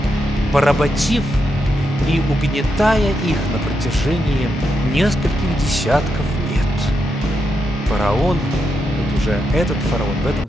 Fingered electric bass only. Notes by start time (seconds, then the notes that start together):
0.04 C#1
0.69 E1
1.34 F#1
1.99 G#1
2.64 C#1
3.29 F#1
3.62 A#1
3.95 B1
4.27 A#1
4.61 G#1
4.93 E1
5.26 C#1
5.91 E1
6.56 F#1
7.21 G#1
7.86 C#1
8.53 F#1
8.86 A#1
9.17 B1
9.50 A#1
9.83 G#1
10.18 E1